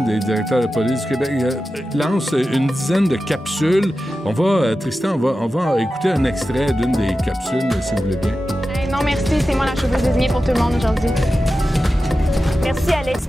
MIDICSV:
0, 0, Header, 1, 6, 480
1, 0, Start_track
1, 0, Tempo, 517241
1, 1875, Time_signature, 4, 2, 24, 8
1, 12239, End_track
2, 0, Start_track
2, 0, Title_t, "Soft synth lead"
2, 0, Program_c, 0, 80
2, 0, Note_on_c, 0, 78, 111
2, 643, Note_off_c, 0, 78, 0
2, 690, Note_on_c, 0, 76, 94
2, 1606, Note_off_c, 0, 76, 0
2, 5249, Note_on_c, 0, 79, 105
2, 5490, Note_on_c, 0, 78, 105
2, 5504, Note_off_c, 0, 79, 0
2, 5732, Note_on_c, 0, 76, 105
2, 5746, Note_off_c, 0, 78, 0
2, 5973, Note_on_c, 0, 81, 112
2, 5987, Note_off_c, 0, 76, 0
2, 6204, Note_off_c, 0, 81, 0
2, 6210, Note_on_c, 0, 78, 113
2, 6426, Note_off_c, 0, 78, 0
2, 6452, Note_on_c, 0, 76, 106
2, 6691, Note_on_c, 0, 78, 109
2, 6705, Note_off_c, 0, 76, 0
2, 6923, Note_off_c, 0, 78, 0
2, 6931, Note_on_c, 0, 76, 115
2, 7412, Note_on_c, 0, 71, 99
2, 7426, Note_off_c, 0, 76, 0
2, 7543, Note_off_c, 0, 71, 0
2, 7550, Note_on_c, 0, 73, 116
2, 8945, Note_off_c, 0, 73, 0
2, 9092, Note_on_c, 0, 73, 101
2, 9331, Note_on_c, 0, 74, 109
2, 9345, Note_off_c, 0, 73, 0
2, 9815, Note_on_c, 0, 76, 100
2, 9828, Note_off_c, 0, 74, 0
2, 9950, Note_on_c, 0, 79, 95
2, 9964, Note_off_c, 0, 76, 0
2, 10054, Note_on_c, 0, 78, 105
2, 10068, Note_off_c, 0, 79, 0
2, 10424, Note_off_c, 0, 78, 0
2, 10434, Note_on_c, 0, 76, 92
2, 10518, Note_off_c, 0, 76, 0
2, 10534, Note_on_c, 0, 76, 97
2, 10676, Note_on_c, 0, 79, 94
2, 10690, Note_off_c, 0, 76, 0
2, 10911, Note_on_c, 0, 78, 99
2, 10925, Note_off_c, 0, 79, 0
2, 11391, Note_on_c, 0, 73, 95
2, 11405, Note_off_c, 0, 78, 0
2, 11731, Note_on_c, 0, 74, 88
2, 11745, Note_off_c, 0, 73, 0
2, 12203, Note_off_c, 0, 74, 0
2, 12239, End_track
3, 0, Start_track
3, 0, Title_t, "FM electric piano"
3, 0, Program_c, 1, 5
3, 0, Control_c, 1, 64, 127
3, 0, Note_on_c, 1, 54, 64
3, 0, Note_on_c, 1, 61, 60
3, 0, Note_on_c, 1, 68, 61
3, 0, Note_on_c, 1, 69, 56
3, 0, Note_on_c, 1, 78, 72
3, 1825, Note_off_c, 1, 54, 0
3, 1832, Note_off_c, 1, 61, 0
3, 1839, Note_off_c, 1, 68, 0
3, 1846, Note_off_c, 1, 69, 0
3, 1852, Note_off_c, 1, 78, 0
3, 1852, Note_on_c, 1, 52, 74
3, 1864, Note_on_c, 1, 62, 71
3, 1878, Note_on_c, 1, 66, 73
3, 1887, Control_c, 1, 64, 0
3, 1892, Note_on_c, 1, 67, 70
3, 1905, Note_on_c, 1, 76, 85
3, 2061, Control_c, 1, 64, 127
3, 3746, Note_off_c, 1, 52, 0
3, 3753, Note_off_c, 1, 62, 0
3, 3759, Note_off_c, 1, 66, 0
3, 3766, Note_off_c, 1, 67, 0
3, 3772, Note_on_c, 1, 52, 77
3, 3773, Note_off_c, 1, 76, 0
3, 3784, Note_on_c, 1, 62, 74
3, 3798, Note_on_c, 1, 66, 68
3, 3812, Note_on_c, 1, 67, 72
3, 3825, Note_on_c, 1, 74, 86
3, 5221, Note_off_c, 1, 74, 0
3, 5238, Note_on_c, 1, 79, 60
3, 5244, Note_on_c, 1, 71, 53
3, 5369, Note_off_c, 1, 79, 0
3, 5372, Note_off_c, 1, 71, 0
3, 5377, Note_on_c, 1, 81, 69
3, 5383, Note_on_c, 1, 73, 60
3, 5430, Note_off_c, 1, 52, 0
3, 5436, Note_off_c, 1, 62, 0
3, 5443, Note_off_c, 1, 66, 0
3, 5450, Note_off_c, 1, 67, 0
3, 5471, Note_off_c, 1, 81, 0
3, 5475, Note_off_c, 1, 73, 0
3, 5480, Note_on_c, 1, 83, 70
3, 5485, Note_on_c, 1, 74, 56
3, 5610, Note_off_c, 1, 83, 0
3, 5612, Note_off_c, 1, 74, 0
3, 5621, Note_on_c, 1, 79, 59
3, 5626, Note_on_c, 1, 71, 53
3, 5707, Note_on_c, 1, 54, 78
3, 5714, Note_on_c, 1, 61, 72
3, 5721, Note_on_c, 1, 68, 72
3, 5727, Control_c, 1, 64, 0
3, 5727, Note_on_c, 1, 69, 72
3, 5734, Note_on_c, 1, 76, 91
3, 5846, Note_off_c, 1, 79, 0
3, 5849, Note_off_c, 1, 71, 0
3, 5911, Note_off_c, 1, 54, 0
3, 5913, Control_c, 1, 64, 127
3, 5915, Note_off_c, 1, 61, 0
3, 5918, Note_off_c, 1, 68, 0
3, 5921, Note_off_c, 1, 69, 0
3, 5924, Note_off_c, 1, 76, 0
3, 5945, Note_on_c, 1, 54, 76
3, 5952, Note_on_c, 1, 61, 74
3, 5960, Note_on_c, 1, 68, 76
3, 5965, Note_on_c, 1, 69, 74
3, 5973, Note_on_c, 1, 76, 90
3, 6350, Note_off_c, 1, 54, 0
3, 6353, Note_off_c, 1, 61, 0
3, 6357, Note_off_c, 1, 68, 0
3, 6360, Note_off_c, 1, 69, 0
3, 6363, Note_off_c, 1, 76, 0
3, 6427, Note_on_c, 1, 54, 81
3, 6434, Note_on_c, 1, 61, 73
3, 6442, Note_on_c, 1, 68, 72
3, 6448, Note_on_c, 1, 69, 70
3, 6455, Note_on_c, 1, 71, 92
3, 6831, Note_off_c, 1, 54, 0
3, 6834, Note_off_c, 1, 61, 0
3, 6838, Note_off_c, 1, 68, 0
3, 6841, Note_off_c, 1, 69, 0
3, 6844, Note_off_c, 1, 71, 0
3, 6906, Note_on_c, 1, 54, 76
3, 6912, Note_on_c, 1, 61, 71
3, 6920, Note_on_c, 1, 68, 72
3, 6925, Note_on_c, 1, 69, 68
3, 6933, Note_on_c, 1, 76, 89
3, 7206, Note_off_c, 1, 54, 0
3, 7209, Note_off_c, 1, 61, 0
3, 7213, Note_off_c, 1, 68, 0
3, 7216, Note_off_c, 1, 69, 0
3, 7220, Note_off_c, 1, 76, 0
3, 7286, Note_on_c, 1, 54, 77
3, 7293, Note_on_c, 1, 61, 70
3, 7299, Note_on_c, 1, 68, 71
3, 7306, Note_on_c, 1, 69, 71
3, 7312, Note_on_c, 1, 71, 85
3, 7570, Note_off_c, 1, 54, 0
3, 7574, Note_off_c, 1, 61, 0
3, 7577, Note_off_c, 1, 68, 0
3, 7580, Note_off_c, 1, 69, 0
3, 7584, Note_off_c, 1, 71, 0
3, 7626, Note_on_c, 1, 54, 84
3, 7634, Note_on_c, 1, 61, 72
3, 7640, Note_on_c, 1, 68, 76
3, 7646, Note_on_c, 1, 69, 73
3, 7653, Note_on_c, 1, 76, 90
3, 7830, Note_off_c, 1, 54, 0
3, 7834, Note_off_c, 1, 61, 0
3, 7837, Note_off_c, 1, 68, 0
3, 7840, Note_off_c, 1, 69, 0
3, 7844, Note_off_c, 1, 76, 0
3, 7866, Note_on_c, 1, 54, 80
3, 7872, Note_on_c, 1, 61, 74
3, 7879, Note_on_c, 1, 68, 72
3, 7886, Note_on_c, 1, 69, 75
3, 7892, Note_on_c, 1, 76, 89
3, 8270, Note_off_c, 1, 54, 0
3, 8273, Note_off_c, 1, 61, 0
3, 8276, Note_off_c, 1, 68, 0
3, 8280, Note_off_c, 1, 69, 0
3, 8283, Note_off_c, 1, 76, 0
3, 8345, Note_on_c, 1, 54, 100
3, 8352, Note_on_c, 1, 61, 86
3, 8359, Note_on_c, 1, 68, 88
3, 8365, Note_on_c, 1, 69, 89
3, 8373, Note_on_c, 1, 73, 100
3, 8750, Note_off_c, 1, 54, 0
3, 8753, Note_off_c, 1, 61, 0
3, 8756, Note_off_c, 1, 68, 0
3, 8760, Note_off_c, 1, 69, 0
3, 8763, Note_off_c, 1, 73, 0
3, 8823, Note_on_c, 1, 54, 92
3, 8830, Note_on_c, 1, 61, 84
3, 8838, Note_on_c, 1, 68, 86
3, 8843, Note_on_c, 1, 69, 84
3, 8851, Note_on_c, 1, 76, 101
3, 9125, Note_off_c, 1, 54, 0
3, 9128, Note_off_c, 1, 61, 0
3, 9132, Note_off_c, 1, 68, 0
3, 9135, Note_off_c, 1, 69, 0
3, 9139, Note_off_c, 1, 76, 0
3, 9203, Note_on_c, 1, 54, 77
3, 9209, Note_on_c, 1, 61, 72
3, 9216, Note_on_c, 1, 68, 72
3, 9224, Note_on_c, 1, 69, 71
3, 9230, Note_on_c, 1, 73, 84
3, 9489, Note_off_c, 1, 54, 0
3, 9492, Note_off_c, 1, 61, 0
3, 9496, Note_off_c, 1, 68, 0
3, 9499, Note_off_c, 1, 69, 0
3, 9502, Note_off_c, 1, 73, 0
3, 9542, Note_on_c, 1, 52, 81
3, 9548, Note_on_c, 1, 62, 70
3, 9555, Note_on_c, 1, 66, 73
3, 9561, Note_on_c, 1, 67, 73
3, 9568, Note_on_c, 1, 76, 90
3, 9569, Control_c, 1, 64, 0
3, 9722, Control_c, 1, 64, 127
3, 9748, Note_off_c, 1, 52, 0
3, 9751, Note_off_c, 1, 62, 0
3, 9755, Note_off_c, 1, 66, 0
3, 9758, Note_off_c, 1, 67, 0
3, 9761, Note_off_c, 1, 76, 0
3, 9783, Note_on_c, 1, 52, 79
3, 9790, Note_on_c, 1, 62, 75
3, 9796, Note_on_c, 1, 66, 71
3, 9803, Note_on_c, 1, 67, 75
3, 9810, Note_on_c, 1, 74, 89
3, 10188, Note_off_c, 1, 52, 0
3, 10192, Note_off_c, 1, 62, 0
3, 10195, Note_off_c, 1, 66, 0
3, 10199, Note_off_c, 1, 67, 0
3, 10202, Note_off_c, 1, 74, 0
3, 10260, Note_on_c, 1, 52, 80
3, 10267, Note_on_c, 1, 62, 76
3, 10275, Note_on_c, 1, 66, 73
3, 10281, Note_on_c, 1, 67, 72
3, 10288, Note_on_c, 1, 71, 70
3, 10346, Note_on_c, 1, 73, 84
3, 10349, Note_off_c, 1, 71, 0
3, 10667, Note_off_c, 1, 52, 0
3, 10671, Note_off_c, 1, 62, 0
3, 10674, Note_off_c, 1, 66, 0
3, 10678, Note_off_c, 1, 67, 0
3, 10710, Note_off_c, 1, 73, 0
3, 10742, Note_on_c, 1, 52, 76
3, 10748, Note_on_c, 1, 62, 70
3, 10755, Note_on_c, 1, 66, 71
3, 10763, Note_on_c, 1, 67, 72
3, 10769, Note_on_c, 1, 76, 91
3, 11044, Note_off_c, 1, 52, 0
3, 11048, Note_off_c, 1, 62, 0
3, 11051, Note_off_c, 1, 66, 0
3, 11055, Note_off_c, 1, 67, 0
3, 11058, Note_off_c, 1, 76, 0
3, 11124, Note_on_c, 1, 52, 76
3, 11132, Note_on_c, 1, 62, 71
3, 11137, Note_on_c, 1, 66, 71
3, 11145, Note_on_c, 1, 67, 68
3, 11151, Note_on_c, 1, 76, 84
3, 11410, Note_off_c, 1, 52, 0
3, 11413, Note_off_c, 1, 62, 0
3, 11416, Note_off_c, 1, 66, 0
3, 11420, Note_off_c, 1, 67, 0
3, 11423, Note_off_c, 1, 76, 0
3, 11465, Note_on_c, 1, 52, 78
3, 11472, Note_on_c, 1, 62, 72
3, 11479, Note_on_c, 1, 66, 76
3, 11485, Note_on_c, 1, 67, 72
3, 11492, Note_on_c, 1, 76, 90
3, 11670, Note_off_c, 1, 52, 0
3, 11673, Note_off_c, 1, 62, 0
3, 11677, Note_off_c, 1, 66, 0
3, 11680, Note_off_c, 1, 67, 0
3, 11683, Note_off_c, 1, 76, 0
3, 11706, Note_on_c, 1, 52, 80
3, 11712, Note_on_c, 1, 62, 71
3, 11719, Note_on_c, 1, 66, 73
3, 11726, Note_on_c, 1, 67, 74
3, 11732, Note_on_c, 1, 74, 89
3, 12110, Note_off_c, 1, 52, 0
3, 12113, Note_off_c, 1, 62, 0
3, 12117, Note_off_c, 1, 66, 0
3, 12120, Note_off_c, 1, 67, 0
3, 12123, Note_off_c, 1, 74, 0
3, 12188, Note_on_c, 1, 52, 78
3, 12194, Note_on_c, 1, 62, 75
3, 12201, Note_on_c, 1, 66, 75
3, 12206, Note_on_c, 1, 67, 72
3, 12239, Note_off_c, 1, 52, 0
3, 12239, Note_off_c, 1, 62, 0
3, 12239, Note_off_c, 1, 66, 0
3, 12239, Note_off_c, 1, 67, 0
3, 12239, End_track
4, 0, Start_track
4, 0, Title_t, "Analog synth pad"
4, 0, Program_c, 2, 89
4, 0, Note_on_c, 2, 42, 83
4, 0, Note_on_c, 2, 52, 72
4, 0, Note_on_c, 2, 57, 78
4, 0, Note_on_c, 2, 80, 94
4, 1838, Note_off_c, 2, 57, 0
4, 1839, Note_off_c, 2, 52, 0
4, 1839, Note_off_c, 2, 80, 0
4, 1840, Note_off_c, 2, 42, 0
4, 1876, Note_on_c, 2, 50, 75
4, 1877, Note_on_c, 2, 40, 85
4, 1877, Note_on_c, 2, 78, 90
4, 1878, Note_on_c, 2, 55, 76
4, 3777, Note_off_c, 2, 78, 0
4, 3793, Note_on_c, 2, 64, 92
4, 5679, Note_off_c, 2, 40, 0
4, 5679, Note_off_c, 2, 50, 0
4, 5680, Note_off_c, 2, 55, 0
4, 5695, Note_off_c, 2, 64, 0
4, 12239, End_track
5, 0, Start_track
5, 0, Title_t, "Log drum bass"
5, 0, Program_c, 3, 39
5, 5715, Note_on_c, 3, 30, 110
5, 5946, Note_off_c, 3, 30, 0
5, 5953, Note_on_c, 3, 30, 111
5, 6415, Note_off_c, 3, 30, 0
5, 6434, Note_on_c, 3, 35, 94
5, 6895, Note_off_c, 3, 35, 0
5, 7155, Note_on_c, 3, 33, 93
5, 7385, Note_off_c, 3, 33, 0
5, 7398, Note_on_c, 3, 30, 89
5, 7627, Note_off_c, 3, 30, 0
5, 7636, Note_on_c, 3, 30, 102
5, 7866, Note_off_c, 3, 30, 0
5, 7878, Note_on_c, 3, 30, 110
5, 8338, Note_off_c, 3, 30, 0
5, 8357, Note_on_c, 3, 33, 99
5, 8587, Note_off_c, 3, 33, 0
5, 9075, Note_on_c, 3, 30, 104
5, 9305, Note_off_c, 3, 30, 0
5, 9317, Note_on_c, 3, 30, 91
5, 9450, Note_off_c, 3, 30, 0
5, 9455, Note_on_c, 3, 33, 90
5, 9552, Note_off_c, 3, 33, 0
5, 9557, Note_on_c, 3, 40, 105
5, 9787, Note_off_c, 3, 40, 0
5, 9797, Note_on_c, 3, 40, 103
5, 10273, Note_on_c, 3, 42, 103
5, 10287, Note_off_c, 3, 40, 0
5, 10735, Note_off_c, 3, 42, 0
5, 10995, Note_on_c, 3, 40, 98
5, 11226, Note_off_c, 3, 40, 0
5, 11236, Note_on_c, 3, 38, 88
5, 11466, Note_off_c, 3, 38, 0
5, 11475, Note_on_c, 3, 40, 114
5, 11706, Note_off_c, 3, 40, 0
5, 11715, Note_on_c, 3, 40, 105
5, 12176, Note_off_c, 3, 40, 0
5, 12193, Note_on_c, 3, 42, 92
5, 12239, Note_off_c, 3, 42, 0
5, 12239, End_track
6, 0, Start_track
6, 0, Title_t, "Drums"
6, 196, Note_on_c, 9, 82, 94
6, 289, Note_off_c, 9, 82, 0
6, 334, Note_on_c, 9, 82, 54
6, 426, Note_off_c, 9, 82, 0
6, 435, Note_on_c, 9, 82, 78
6, 528, Note_off_c, 9, 82, 0
6, 572, Note_on_c, 9, 82, 47
6, 665, Note_off_c, 9, 82, 0
6, 675, Note_on_c, 9, 82, 103
6, 768, Note_off_c, 9, 82, 0
6, 816, Note_on_c, 9, 82, 51
6, 908, Note_off_c, 9, 82, 0
6, 911, Note_on_c, 9, 82, 70
6, 1004, Note_off_c, 9, 82, 0
6, 1055, Note_on_c, 9, 82, 49
6, 1148, Note_off_c, 9, 82, 0
6, 1156, Note_on_c, 9, 82, 90
6, 1249, Note_off_c, 9, 82, 0
6, 1294, Note_on_c, 9, 82, 55
6, 1387, Note_off_c, 9, 82, 0
6, 1395, Note_on_c, 9, 82, 79
6, 1488, Note_off_c, 9, 82, 0
6, 1534, Note_on_c, 9, 82, 49
6, 1627, Note_off_c, 9, 82, 0
6, 1633, Note_on_c, 9, 82, 73
6, 1726, Note_off_c, 9, 82, 0
6, 1772, Note_on_c, 9, 82, 45
6, 1865, Note_off_c, 9, 82, 0
6, 1874, Note_on_c, 9, 82, 74
6, 1880, Note_on_c, 9, 67, 73
6, 1967, Note_off_c, 9, 82, 0
6, 1972, Note_off_c, 9, 67, 0
6, 2112, Note_on_c, 9, 37, 85
6, 2114, Note_on_c, 9, 67, 66
6, 2117, Note_on_c, 9, 82, 92
6, 2205, Note_off_c, 9, 37, 0
6, 2206, Note_off_c, 9, 67, 0
6, 2209, Note_off_c, 9, 82, 0
6, 2255, Note_on_c, 9, 82, 52
6, 2348, Note_off_c, 9, 82, 0
6, 2354, Note_on_c, 9, 82, 81
6, 2355, Note_on_c, 9, 77, 67
6, 2447, Note_off_c, 9, 82, 0
6, 2448, Note_off_c, 9, 77, 0
6, 2492, Note_on_c, 9, 67, 79
6, 2494, Note_on_c, 9, 82, 49
6, 2497, Note_on_c, 9, 37, 91
6, 2585, Note_off_c, 9, 67, 0
6, 2587, Note_off_c, 9, 82, 0
6, 2590, Note_off_c, 9, 37, 0
6, 2595, Note_on_c, 9, 82, 99
6, 2688, Note_off_c, 9, 82, 0
6, 2736, Note_on_c, 9, 37, 92
6, 2736, Note_on_c, 9, 82, 53
6, 2737, Note_on_c, 9, 67, 73
6, 2829, Note_off_c, 9, 37, 0
6, 2829, Note_off_c, 9, 82, 0
6, 2830, Note_off_c, 9, 67, 0
6, 2832, Note_on_c, 9, 82, 71
6, 2925, Note_off_c, 9, 82, 0
6, 2972, Note_on_c, 9, 67, 64
6, 2973, Note_on_c, 9, 82, 52
6, 3065, Note_off_c, 9, 67, 0
6, 3066, Note_off_c, 9, 82, 0
6, 3075, Note_on_c, 9, 82, 88
6, 3168, Note_off_c, 9, 82, 0
6, 3212, Note_on_c, 9, 67, 76
6, 3213, Note_on_c, 9, 82, 56
6, 3304, Note_off_c, 9, 67, 0
6, 3305, Note_off_c, 9, 82, 0
6, 3312, Note_on_c, 9, 77, 65
6, 3314, Note_on_c, 9, 82, 80
6, 3405, Note_off_c, 9, 77, 0
6, 3407, Note_off_c, 9, 82, 0
6, 3452, Note_on_c, 9, 82, 47
6, 3545, Note_off_c, 9, 82, 0
6, 3553, Note_on_c, 9, 82, 75
6, 3555, Note_on_c, 9, 37, 91
6, 3646, Note_off_c, 9, 82, 0
6, 3648, Note_off_c, 9, 37, 0
6, 3693, Note_on_c, 9, 82, 47
6, 3696, Note_on_c, 9, 67, 62
6, 3785, Note_off_c, 9, 82, 0
6, 3789, Note_off_c, 9, 67, 0
6, 5715, Note_on_c, 9, 36, 110
6, 5716, Note_on_c, 9, 82, 79
6, 5808, Note_off_c, 9, 36, 0
6, 5808, Note_off_c, 9, 82, 0
6, 5952, Note_on_c, 9, 37, 100
6, 5957, Note_on_c, 9, 82, 103
6, 6045, Note_off_c, 9, 37, 0
6, 6049, Note_off_c, 9, 82, 0
6, 6096, Note_on_c, 9, 82, 60
6, 6189, Note_off_c, 9, 82, 0
6, 6196, Note_on_c, 9, 82, 88
6, 6197, Note_on_c, 9, 36, 99
6, 6289, Note_off_c, 9, 82, 0
6, 6290, Note_off_c, 9, 36, 0
6, 6335, Note_on_c, 9, 82, 52
6, 6338, Note_on_c, 9, 37, 95
6, 6428, Note_off_c, 9, 82, 0
6, 6430, Note_off_c, 9, 37, 0
6, 6437, Note_on_c, 9, 82, 114
6, 6529, Note_off_c, 9, 82, 0
6, 6577, Note_on_c, 9, 37, 93
6, 6577, Note_on_c, 9, 82, 58
6, 6669, Note_off_c, 9, 82, 0
6, 6670, Note_off_c, 9, 37, 0
6, 6671, Note_on_c, 9, 82, 79
6, 6675, Note_on_c, 9, 36, 121
6, 6764, Note_off_c, 9, 82, 0
6, 6768, Note_off_c, 9, 36, 0
6, 6815, Note_on_c, 9, 82, 52
6, 6908, Note_off_c, 9, 82, 0
6, 6917, Note_on_c, 9, 82, 95
6, 7010, Note_off_c, 9, 82, 0
6, 7055, Note_on_c, 9, 82, 61
6, 7148, Note_off_c, 9, 82, 0
6, 7155, Note_on_c, 9, 36, 102
6, 7155, Note_on_c, 9, 39, 97
6, 7156, Note_on_c, 9, 82, 87
6, 7247, Note_off_c, 9, 36, 0
6, 7248, Note_off_c, 9, 39, 0
6, 7249, Note_off_c, 9, 82, 0
6, 7294, Note_on_c, 9, 82, 53
6, 7387, Note_off_c, 9, 82, 0
6, 7395, Note_on_c, 9, 82, 80
6, 7397, Note_on_c, 9, 37, 103
6, 7488, Note_off_c, 9, 82, 0
6, 7490, Note_off_c, 9, 37, 0
6, 7535, Note_on_c, 9, 82, 48
6, 7628, Note_off_c, 9, 82, 0
6, 7636, Note_on_c, 9, 36, 111
6, 7636, Note_on_c, 9, 82, 80
6, 7729, Note_off_c, 9, 36, 0
6, 7729, Note_off_c, 9, 82, 0
6, 7878, Note_on_c, 9, 82, 101
6, 7971, Note_off_c, 9, 82, 0
6, 8012, Note_on_c, 9, 37, 102
6, 8016, Note_on_c, 9, 82, 60
6, 8105, Note_off_c, 9, 37, 0
6, 8108, Note_off_c, 9, 82, 0
6, 8116, Note_on_c, 9, 82, 85
6, 8118, Note_on_c, 9, 36, 100
6, 8209, Note_off_c, 9, 82, 0
6, 8210, Note_off_c, 9, 36, 0
6, 8255, Note_on_c, 9, 82, 49
6, 8348, Note_off_c, 9, 82, 0
6, 8356, Note_on_c, 9, 82, 114
6, 8358, Note_on_c, 9, 37, 99
6, 8449, Note_off_c, 9, 82, 0
6, 8451, Note_off_c, 9, 37, 0
6, 8497, Note_on_c, 9, 82, 57
6, 8590, Note_off_c, 9, 82, 0
6, 8593, Note_on_c, 9, 82, 78
6, 8596, Note_on_c, 9, 36, 126
6, 8686, Note_off_c, 9, 82, 0
6, 8689, Note_off_c, 9, 36, 0
6, 8734, Note_on_c, 9, 82, 54
6, 8827, Note_off_c, 9, 82, 0
6, 8836, Note_on_c, 9, 82, 95
6, 8929, Note_off_c, 9, 82, 0
6, 8974, Note_on_c, 9, 37, 105
6, 8975, Note_on_c, 9, 82, 60
6, 9067, Note_off_c, 9, 37, 0
6, 9068, Note_off_c, 9, 82, 0
6, 9075, Note_on_c, 9, 36, 101
6, 9075, Note_on_c, 9, 39, 102
6, 9076, Note_on_c, 9, 82, 88
6, 9168, Note_off_c, 9, 36, 0
6, 9168, Note_off_c, 9, 39, 0
6, 9169, Note_off_c, 9, 82, 0
6, 9213, Note_on_c, 9, 37, 89
6, 9216, Note_on_c, 9, 82, 50
6, 9305, Note_off_c, 9, 37, 0
6, 9308, Note_off_c, 9, 82, 0
6, 9316, Note_on_c, 9, 82, 78
6, 9409, Note_off_c, 9, 82, 0
6, 9457, Note_on_c, 9, 82, 49
6, 9550, Note_off_c, 9, 82, 0
6, 9557, Note_on_c, 9, 36, 118
6, 9558, Note_on_c, 9, 82, 81
6, 9649, Note_off_c, 9, 36, 0
6, 9651, Note_off_c, 9, 82, 0
6, 9794, Note_on_c, 9, 37, 99
6, 9799, Note_on_c, 9, 82, 105
6, 9887, Note_off_c, 9, 37, 0
6, 9892, Note_off_c, 9, 82, 0
6, 9938, Note_on_c, 9, 82, 60
6, 10031, Note_off_c, 9, 82, 0
6, 10037, Note_on_c, 9, 82, 86
6, 10038, Note_on_c, 9, 36, 102
6, 10130, Note_off_c, 9, 82, 0
6, 10131, Note_off_c, 9, 36, 0
6, 10176, Note_on_c, 9, 82, 54
6, 10179, Note_on_c, 9, 37, 98
6, 10269, Note_off_c, 9, 82, 0
6, 10272, Note_off_c, 9, 37, 0
6, 10278, Note_on_c, 9, 82, 115
6, 10371, Note_off_c, 9, 82, 0
6, 10418, Note_on_c, 9, 82, 58
6, 10419, Note_on_c, 9, 37, 97
6, 10511, Note_off_c, 9, 37, 0
6, 10511, Note_off_c, 9, 82, 0
6, 10513, Note_on_c, 9, 82, 79
6, 10516, Note_on_c, 9, 36, 126
6, 10606, Note_off_c, 9, 82, 0
6, 10609, Note_off_c, 9, 36, 0
6, 10655, Note_on_c, 9, 82, 53
6, 10747, Note_off_c, 9, 82, 0
6, 10758, Note_on_c, 9, 82, 100
6, 10851, Note_off_c, 9, 82, 0
6, 10895, Note_on_c, 9, 82, 61
6, 10988, Note_off_c, 9, 82, 0
6, 10994, Note_on_c, 9, 36, 103
6, 10995, Note_on_c, 9, 39, 105
6, 10996, Note_on_c, 9, 82, 86
6, 11087, Note_off_c, 9, 36, 0
6, 11088, Note_off_c, 9, 39, 0
6, 11089, Note_off_c, 9, 82, 0
6, 11134, Note_on_c, 9, 82, 53
6, 11227, Note_off_c, 9, 82, 0
6, 11234, Note_on_c, 9, 82, 77
6, 11236, Note_on_c, 9, 37, 104
6, 11327, Note_off_c, 9, 82, 0
6, 11329, Note_off_c, 9, 37, 0
6, 11374, Note_on_c, 9, 82, 47
6, 11467, Note_off_c, 9, 82, 0
6, 11476, Note_on_c, 9, 36, 110
6, 11477, Note_on_c, 9, 82, 84
6, 11568, Note_off_c, 9, 36, 0
6, 11570, Note_off_c, 9, 82, 0
6, 11616, Note_on_c, 9, 82, 67
6, 11709, Note_off_c, 9, 82, 0
6, 11717, Note_on_c, 9, 82, 99
6, 11810, Note_off_c, 9, 82, 0
6, 11851, Note_on_c, 9, 37, 101
6, 11855, Note_on_c, 9, 82, 57
6, 11944, Note_off_c, 9, 37, 0
6, 11948, Note_off_c, 9, 82, 0
6, 11955, Note_on_c, 9, 39, 97
6, 11957, Note_on_c, 9, 36, 98
6, 11957, Note_on_c, 9, 82, 87
6, 12047, Note_off_c, 9, 39, 0
6, 12050, Note_off_c, 9, 36, 0
6, 12050, Note_off_c, 9, 82, 0
6, 12096, Note_on_c, 9, 82, 50
6, 12189, Note_off_c, 9, 82, 0
6, 12198, Note_on_c, 9, 82, 114
6, 12200, Note_on_c, 9, 37, 99
6, 12239, Note_off_c, 9, 37, 0
6, 12239, Note_off_c, 9, 82, 0
6, 12239, End_track
0, 0, End_of_file